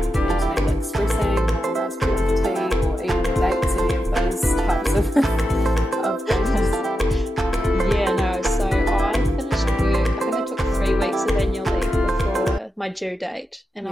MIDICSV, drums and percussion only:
0, 0, Header, 1, 2, 480
1, 0, Start_track
1, 0, Key_signature, 0, "minor"
1, 0, Tempo, 535714
1, 128, Time_signature, 4, 2, 24, 8
1, 11273, End_track
2, 0, Start_track
2, 0, Title_t, "Drums"
2, 25, Note_on_c, 9, 82, 91
2, 115, Note_off_c, 9, 82, 0
2, 127, Note_on_c, 9, 82, 81
2, 129, Note_on_c, 9, 36, 105
2, 217, Note_off_c, 9, 82, 0
2, 218, Note_off_c, 9, 36, 0
2, 267, Note_on_c, 9, 82, 59
2, 356, Note_off_c, 9, 82, 0
2, 369, Note_on_c, 9, 82, 59
2, 458, Note_off_c, 9, 82, 0
2, 506, Note_on_c, 9, 82, 83
2, 511, Note_on_c, 9, 37, 123
2, 520, Note_on_c, 9, 26, 98
2, 595, Note_off_c, 9, 82, 0
2, 600, Note_off_c, 9, 37, 0
2, 608, Note_on_c, 9, 82, 77
2, 609, Note_off_c, 9, 26, 0
2, 609, Note_on_c, 9, 36, 89
2, 698, Note_off_c, 9, 36, 0
2, 698, Note_off_c, 9, 82, 0
2, 746, Note_on_c, 9, 82, 60
2, 836, Note_off_c, 9, 82, 0
2, 848, Note_on_c, 9, 36, 93
2, 851, Note_on_c, 9, 82, 65
2, 852, Note_on_c, 9, 39, 107
2, 938, Note_off_c, 9, 36, 0
2, 941, Note_off_c, 9, 82, 0
2, 942, Note_off_c, 9, 39, 0
2, 986, Note_on_c, 9, 37, 101
2, 989, Note_on_c, 9, 82, 89
2, 995, Note_on_c, 9, 26, 82
2, 1076, Note_off_c, 9, 37, 0
2, 1079, Note_off_c, 9, 82, 0
2, 1085, Note_off_c, 9, 26, 0
2, 1089, Note_on_c, 9, 82, 81
2, 1090, Note_on_c, 9, 36, 110
2, 1179, Note_off_c, 9, 36, 0
2, 1179, Note_off_c, 9, 82, 0
2, 1227, Note_on_c, 9, 82, 58
2, 1316, Note_off_c, 9, 82, 0
2, 1327, Note_on_c, 9, 37, 107
2, 1328, Note_on_c, 9, 82, 64
2, 1336, Note_on_c, 9, 26, 84
2, 1417, Note_off_c, 9, 37, 0
2, 1417, Note_off_c, 9, 82, 0
2, 1426, Note_off_c, 9, 26, 0
2, 1467, Note_on_c, 9, 82, 100
2, 1557, Note_off_c, 9, 82, 0
2, 1568, Note_on_c, 9, 82, 75
2, 1657, Note_off_c, 9, 82, 0
2, 1707, Note_on_c, 9, 82, 55
2, 1796, Note_off_c, 9, 82, 0
2, 1807, Note_on_c, 9, 36, 103
2, 1807, Note_on_c, 9, 37, 94
2, 1807, Note_on_c, 9, 39, 91
2, 1807, Note_on_c, 9, 82, 61
2, 1817, Note_on_c, 9, 26, 73
2, 1896, Note_off_c, 9, 36, 0
2, 1896, Note_off_c, 9, 82, 0
2, 1897, Note_off_c, 9, 37, 0
2, 1897, Note_off_c, 9, 39, 0
2, 1906, Note_off_c, 9, 26, 0
2, 1946, Note_on_c, 9, 82, 95
2, 2036, Note_off_c, 9, 82, 0
2, 2048, Note_on_c, 9, 82, 75
2, 2138, Note_off_c, 9, 82, 0
2, 2188, Note_on_c, 9, 82, 63
2, 2277, Note_off_c, 9, 82, 0
2, 2289, Note_on_c, 9, 82, 57
2, 2379, Note_off_c, 9, 82, 0
2, 2427, Note_on_c, 9, 82, 81
2, 2432, Note_on_c, 9, 37, 123
2, 2441, Note_on_c, 9, 26, 97
2, 2516, Note_off_c, 9, 82, 0
2, 2521, Note_off_c, 9, 37, 0
2, 2529, Note_on_c, 9, 36, 85
2, 2529, Note_on_c, 9, 82, 75
2, 2530, Note_off_c, 9, 26, 0
2, 2618, Note_off_c, 9, 36, 0
2, 2619, Note_off_c, 9, 82, 0
2, 2667, Note_on_c, 9, 82, 57
2, 2756, Note_off_c, 9, 82, 0
2, 2768, Note_on_c, 9, 36, 92
2, 2771, Note_on_c, 9, 82, 64
2, 2772, Note_on_c, 9, 39, 104
2, 2857, Note_off_c, 9, 36, 0
2, 2861, Note_off_c, 9, 82, 0
2, 2862, Note_off_c, 9, 39, 0
2, 2907, Note_on_c, 9, 37, 100
2, 2910, Note_on_c, 9, 82, 87
2, 2916, Note_on_c, 9, 26, 80
2, 2996, Note_off_c, 9, 37, 0
2, 2999, Note_off_c, 9, 82, 0
2, 3005, Note_off_c, 9, 26, 0
2, 3009, Note_on_c, 9, 36, 107
2, 3009, Note_on_c, 9, 82, 83
2, 3099, Note_off_c, 9, 36, 0
2, 3099, Note_off_c, 9, 82, 0
2, 3147, Note_on_c, 9, 82, 53
2, 3236, Note_off_c, 9, 82, 0
2, 3247, Note_on_c, 9, 37, 100
2, 3248, Note_on_c, 9, 36, 104
2, 3248, Note_on_c, 9, 82, 63
2, 3256, Note_on_c, 9, 26, 84
2, 3336, Note_off_c, 9, 37, 0
2, 3337, Note_off_c, 9, 82, 0
2, 3338, Note_off_c, 9, 36, 0
2, 3345, Note_off_c, 9, 26, 0
2, 3388, Note_on_c, 9, 82, 101
2, 3477, Note_off_c, 9, 82, 0
2, 3487, Note_on_c, 9, 82, 83
2, 3490, Note_on_c, 9, 36, 99
2, 3490, Note_on_c, 9, 37, 91
2, 3499, Note_on_c, 9, 26, 74
2, 3577, Note_off_c, 9, 82, 0
2, 3579, Note_off_c, 9, 36, 0
2, 3579, Note_off_c, 9, 37, 0
2, 3588, Note_off_c, 9, 26, 0
2, 3626, Note_on_c, 9, 82, 59
2, 3715, Note_off_c, 9, 82, 0
2, 3726, Note_on_c, 9, 82, 60
2, 3727, Note_on_c, 9, 37, 94
2, 3727, Note_on_c, 9, 39, 92
2, 3736, Note_on_c, 9, 26, 70
2, 3816, Note_off_c, 9, 82, 0
2, 3817, Note_off_c, 9, 37, 0
2, 3817, Note_off_c, 9, 39, 0
2, 3826, Note_off_c, 9, 26, 0
2, 3865, Note_on_c, 9, 82, 91
2, 3955, Note_off_c, 9, 82, 0
2, 3967, Note_on_c, 9, 82, 78
2, 3968, Note_on_c, 9, 36, 104
2, 4056, Note_off_c, 9, 82, 0
2, 4058, Note_off_c, 9, 36, 0
2, 4107, Note_on_c, 9, 82, 59
2, 4197, Note_off_c, 9, 82, 0
2, 4209, Note_on_c, 9, 82, 58
2, 4299, Note_off_c, 9, 82, 0
2, 4345, Note_on_c, 9, 82, 81
2, 4350, Note_on_c, 9, 37, 124
2, 4359, Note_on_c, 9, 26, 101
2, 4435, Note_off_c, 9, 82, 0
2, 4440, Note_off_c, 9, 37, 0
2, 4448, Note_on_c, 9, 36, 91
2, 4448, Note_on_c, 9, 82, 73
2, 4449, Note_off_c, 9, 26, 0
2, 4538, Note_off_c, 9, 36, 0
2, 4538, Note_off_c, 9, 82, 0
2, 4586, Note_on_c, 9, 82, 60
2, 4676, Note_off_c, 9, 82, 0
2, 4687, Note_on_c, 9, 36, 95
2, 4689, Note_on_c, 9, 82, 62
2, 4690, Note_on_c, 9, 39, 108
2, 4777, Note_off_c, 9, 36, 0
2, 4779, Note_off_c, 9, 82, 0
2, 4780, Note_off_c, 9, 39, 0
2, 4826, Note_on_c, 9, 37, 101
2, 4829, Note_on_c, 9, 82, 92
2, 4835, Note_on_c, 9, 26, 80
2, 4915, Note_off_c, 9, 37, 0
2, 4918, Note_off_c, 9, 82, 0
2, 4924, Note_off_c, 9, 26, 0
2, 4928, Note_on_c, 9, 82, 80
2, 4929, Note_on_c, 9, 36, 109
2, 5018, Note_off_c, 9, 36, 0
2, 5018, Note_off_c, 9, 82, 0
2, 5066, Note_on_c, 9, 82, 53
2, 5156, Note_off_c, 9, 82, 0
2, 5166, Note_on_c, 9, 37, 106
2, 5167, Note_on_c, 9, 82, 65
2, 5175, Note_on_c, 9, 26, 81
2, 5255, Note_off_c, 9, 37, 0
2, 5256, Note_off_c, 9, 82, 0
2, 5265, Note_off_c, 9, 26, 0
2, 5307, Note_on_c, 9, 82, 96
2, 5397, Note_off_c, 9, 82, 0
2, 5407, Note_on_c, 9, 82, 79
2, 5497, Note_off_c, 9, 82, 0
2, 5547, Note_on_c, 9, 82, 57
2, 5636, Note_off_c, 9, 82, 0
2, 5647, Note_on_c, 9, 36, 99
2, 5647, Note_on_c, 9, 37, 94
2, 5647, Note_on_c, 9, 39, 90
2, 5647, Note_on_c, 9, 82, 58
2, 5656, Note_on_c, 9, 26, 76
2, 5736, Note_off_c, 9, 36, 0
2, 5736, Note_off_c, 9, 82, 0
2, 5737, Note_off_c, 9, 37, 0
2, 5737, Note_off_c, 9, 39, 0
2, 5746, Note_off_c, 9, 26, 0
2, 5787, Note_on_c, 9, 82, 93
2, 5876, Note_off_c, 9, 82, 0
2, 5888, Note_on_c, 9, 82, 79
2, 5977, Note_off_c, 9, 82, 0
2, 6028, Note_on_c, 9, 82, 59
2, 6117, Note_off_c, 9, 82, 0
2, 6129, Note_on_c, 9, 82, 55
2, 6218, Note_off_c, 9, 82, 0
2, 6267, Note_on_c, 9, 82, 84
2, 6272, Note_on_c, 9, 37, 125
2, 6281, Note_on_c, 9, 26, 99
2, 6356, Note_off_c, 9, 82, 0
2, 6361, Note_off_c, 9, 37, 0
2, 6369, Note_on_c, 9, 36, 87
2, 6369, Note_on_c, 9, 82, 77
2, 6370, Note_off_c, 9, 26, 0
2, 6459, Note_off_c, 9, 36, 0
2, 6459, Note_off_c, 9, 82, 0
2, 6506, Note_on_c, 9, 82, 56
2, 6596, Note_off_c, 9, 82, 0
2, 6608, Note_on_c, 9, 36, 98
2, 6611, Note_on_c, 9, 82, 62
2, 6612, Note_on_c, 9, 39, 104
2, 6697, Note_off_c, 9, 36, 0
2, 6700, Note_off_c, 9, 82, 0
2, 6701, Note_off_c, 9, 39, 0
2, 6747, Note_on_c, 9, 37, 98
2, 6750, Note_on_c, 9, 82, 91
2, 6756, Note_on_c, 9, 26, 81
2, 6836, Note_off_c, 9, 37, 0
2, 6840, Note_off_c, 9, 82, 0
2, 6846, Note_off_c, 9, 26, 0
2, 6849, Note_on_c, 9, 82, 84
2, 6850, Note_on_c, 9, 36, 101
2, 6939, Note_off_c, 9, 36, 0
2, 6939, Note_off_c, 9, 82, 0
2, 6987, Note_on_c, 9, 82, 53
2, 7077, Note_off_c, 9, 82, 0
2, 7087, Note_on_c, 9, 37, 103
2, 7087, Note_on_c, 9, 82, 65
2, 7088, Note_on_c, 9, 36, 109
2, 7096, Note_on_c, 9, 26, 83
2, 7176, Note_off_c, 9, 37, 0
2, 7177, Note_off_c, 9, 82, 0
2, 7178, Note_off_c, 9, 36, 0
2, 7185, Note_off_c, 9, 26, 0
2, 7227, Note_on_c, 9, 82, 103
2, 7317, Note_off_c, 9, 82, 0
2, 7327, Note_on_c, 9, 82, 79
2, 7330, Note_on_c, 9, 36, 97
2, 7330, Note_on_c, 9, 37, 94
2, 7339, Note_on_c, 9, 26, 76
2, 7417, Note_off_c, 9, 82, 0
2, 7419, Note_off_c, 9, 36, 0
2, 7419, Note_off_c, 9, 37, 0
2, 7428, Note_off_c, 9, 26, 0
2, 7466, Note_on_c, 9, 82, 57
2, 7556, Note_off_c, 9, 82, 0
2, 7566, Note_on_c, 9, 82, 62
2, 7567, Note_on_c, 9, 37, 93
2, 7567, Note_on_c, 9, 39, 93
2, 7576, Note_on_c, 9, 26, 76
2, 7656, Note_off_c, 9, 37, 0
2, 7656, Note_off_c, 9, 39, 0
2, 7656, Note_off_c, 9, 82, 0
2, 7665, Note_off_c, 9, 26, 0
2, 7706, Note_on_c, 9, 82, 91
2, 7795, Note_off_c, 9, 82, 0
2, 7808, Note_on_c, 9, 82, 81
2, 7809, Note_on_c, 9, 36, 102
2, 7897, Note_off_c, 9, 82, 0
2, 7898, Note_off_c, 9, 36, 0
2, 7948, Note_on_c, 9, 82, 61
2, 8037, Note_off_c, 9, 82, 0
2, 8049, Note_on_c, 9, 82, 59
2, 8139, Note_off_c, 9, 82, 0
2, 8186, Note_on_c, 9, 82, 86
2, 8190, Note_on_c, 9, 37, 127
2, 8200, Note_on_c, 9, 26, 101
2, 8275, Note_off_c, 9, 82, 0
2, 8280, Note_off_c, 9, 37, 0
2, 8289, Note_off_c, 9, 26, 0
2, 8289, Note_on_c, 9, 36, 88
2, 8289, Note_on_c, 9, 82, 77
2, 8378, Note_off_c, 9, 82, 0
2, 8379, Note_off_c, 9, 36, 0
2, 8427, Note_on_c, 9, 82, 58
2, 8516, Note_off_c, 9, 82, 0
2, 8528, Note_on_c, 9, 36, 97
2, 8531, Note_on_c, 9, 82, 64
2, 8532, Note_on_c, 9, 39, 107
2, 8618, Note_off_c, 9, 36, 0
2, 8621, Note_off_c, 9, 82, 0
2, 8622, Note_off_c, 9, 39, 0
2, 8667, Note_on_c, 9, 37, 97
2, 8670, Note_on_c, 9, 82, 91
2, 8676, Note_on_c, 9, 26, 82
2, 8756, Note_off_c, 9, 37, 0
2, 8760, Note_off_c, 9, 82, 0
2, 8766, Note_off_c, 9, 26, 0
2, 8770, Note_on_c, 9, 36, 107
2, 8770, Note_on_c, 9, 82, 80
2, 8859, Note_off_c, 9, 36, 0
2, 8859, Note_off_c, 9, 82, 0
2, 8908, Note_on_c, 9, 82, 57
2, 8997, Note_off_c, 9, 82, 0
2, 9007, Note_on_c, 9, 37, 103
2, 9008, Note_on_c, 9, 82, 64
2, 9016, Note_on_c, 9, 26, 85
2, 9096, Note_off_c, 9, 37, 0
2, 9097, Note_off_c, 9, 82, 0
2, 9106, Note_off_c, 9, 26, 0
2, 9149, Note_on_c, 9, 82, 102
2, 9238, Note_off_c, 9, 82, 0
2, 9248, Note_on_c, 9, 82, 80
2, 9338, Note_off_c, 9, 82, 0
2, 9386, Note_on_c, 9, 82, 59
2, 9476, Note_off_c, 9, 82, 0
2, 9486, Note_on_c, 9, 82, 59
2, 9487, Note_on_c, 9, 36, 96
2, 9487, Note_on_c, 9, 37, 90
2, 9487, Note_on_c, 9, 39, 92
2, 9496, Note_on_c, 9, 26, 74
2, 9576, Note_off_c, 9, 37, 0
2, 9576, Note_off_c, 9, 39, 0
2, 9576, Note_off_c, 9, 82, 0
2, 9577, Note_off_c, 9, 36, 0
2, 9586, Note_off_c, 9, 26, 0
2, 9626, Note_on_c, 9, 82, 89
2, 9716, Note_off_c, 9, 82, 0
2, 9728, Note_on_c, 9, 82, 78
2, 9817, Note_off_c, 9, 82, 0
2, 9868, Note_on_c, 9, 82, 61
2, 9957, Note_off_c, 9, 82, 0
2, 9969, Note_on_c, 9, 82, 57
2, 10059, Note_off_c, 9, 82, 0
2, 10105, Note_on_c, 9, 82, 83
2, 10110, Note_on_c, 9, 37, 127
2, 10119, Note_on_c, 9, 26, 98
2, 10195, Note_off_c, 9, 82, 0
2, 10200, Note_off_c, 9, 37, 0
2, 10208, Note_on_c, 9, 82, 75
2, 10209, Note_off_c, 9, 26, 0
2, 10209, Note_on_c, 9, 36, 90
2, 10298, Note_off_c, 9, 36, 0
2, 10298, Note_off_c, 9, 82, 0
2, 10346, Note_on_c, 9, 82, 57
2, 10435, Note_off_c, 9, 82, 0
2, 10448, Note_on_c, 9, 36, 97
2, 10450, Note_on_c, 9, 82, 63
2, 10451, Note_on_c, 9, 39, 107
2, 10537, Note_off_c, 9, 36, 0
2, 10540, Note_off_c, 9, 82, 0
2, 10541, Note_off_c, 9, 39, 0
2, 10587, Note_on_c, 9, 37, 96
2, 10590, Note_on_c, 9, 82, 89
2, 10596, Note_on_c, 9, 26, 78
2, 10676, Note_off_c, 9, 37, 0
2, 10680, Note_off_c, 9, 82, 0
2, 10686, Note_off_c, 9, 26, 0
2, 10690, Note_on_c, 9, 36, 108
2, 10690, Note_on_c, 9, 82, 86
2, 10779, Note_off_c, 9, 36, 0
2, 10779, Note_off_c, 9, 82, 0
2, 10828, Note_on_c, 9, 82, 53
2, 10917, Note_off_c, 9, 82, 0
2, 10927, Note_on_c, 9, 37, 105
2, 10928, Note_on_c, 9, 82, 65
2, 10929, Note_on_c, 9, 36, 105
2, 10936, Note_on_c, 9, 26, 84
2, 11016, Note_off_c, 9, 37, 0
2, 11017, Note_off_c, 9, 82, 0
2, 11018, Note_off_c, 9, 36, 0
2, 11026, Note_off_c, 9, 26, 0
2, 11067, Note_on_c, 9, 82, 104
2, 11157, Note_off_c, 9, 82, 0
2, 11167, Note_on_c, 9, 82, 80
2, 11169, Note_on_c, 9, 37, 97
2, 11170, Note_on_c, 9, 36, 102
2, 11179, Note_on_c, 9, 26, 76
2, 11257, Note_off_c, 9, 82, 0
2, 11259, Note_off_c, 9, 37, 0
2, 11260, Note_off_c, 9, 36, 0
2, 11268, Note_off_c, 9, 26, 0
2, 11273, End_track
0, 0, End_of_file